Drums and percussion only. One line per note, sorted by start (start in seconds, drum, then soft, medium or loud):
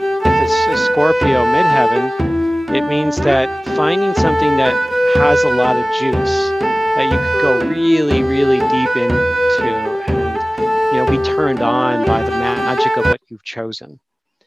0.25 frame drum medium
0.74 frame drum medium
0.97 frame drum soft
1.09 frame drum soft
1.21 frame drum medium
1.58 frame drum soft
1.70 frame drum medium
2.20 frame drum medium
2.68 frame drum medium
2.93 frame drum soft
3.05 frame drum soft
3.17 frame drum medium
3.54 frame drum soft
3.67 frame drum medium
4.17 frame drum medium
4.66 frame drum medium
4.91 frame drum soft
5.03 frame drum soft
5.15 frame drum medium
5.52 frame drum soft
5.64 frame drum medium
6.13 frame drum medium
6.61 frame drum medium
6.86 frame drum soft
6.99 frame drum soft
7.11 frame drum medium
7.49 frame drum soft
7.61 frame drum medium
8.11 frame drum medium
8.60 frame drum medium
8.85 frame drum soft
9.10 frame drum medium
9.47 frame drum soft
9.58 frame drum medium
10.08 frame drum medium
10.58 frame drum medium
10.82 frame drum soft
10.95 frame drum soft
11.07 frame drum medium
11.44 frame drum soft
11.57 frame drum medium
12.07 frame drum medium
12.32 frame drum soft
12.57 frame drum medium
13.05 frame drum medium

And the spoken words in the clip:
if it's a scorpio midheaven it means that finding something that has a lot of juice that you can go really, really deep into and you know be turned on by the magic of what you've chosen.